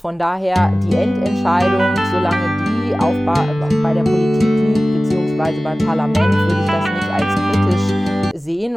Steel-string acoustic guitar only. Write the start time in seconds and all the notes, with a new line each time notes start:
0.56 G2
0.91 B3
1.26 G4
1.60 B3
1.96 D4
2.31 G4
2.66 D4
3.01 B3
3.35 D3
3.70 A3
4.06 F#4
4.40 A3
4.75 D4
5.10 F#4
5.45 D4
5.80 A3
6.15 G2
6.32 D4
6.50 G4
6.66 D4
7.01 D4
7.19 B3
7.37 D4
7.53 G2
7.71 D4
7.89 G4
8.06 D4
8.23 G4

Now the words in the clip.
Von daher die Endentscheidung, solange die auf bei der Politik liegt, beziehungsweise beim Parlament, würde ich das nicht als kritisch sehen.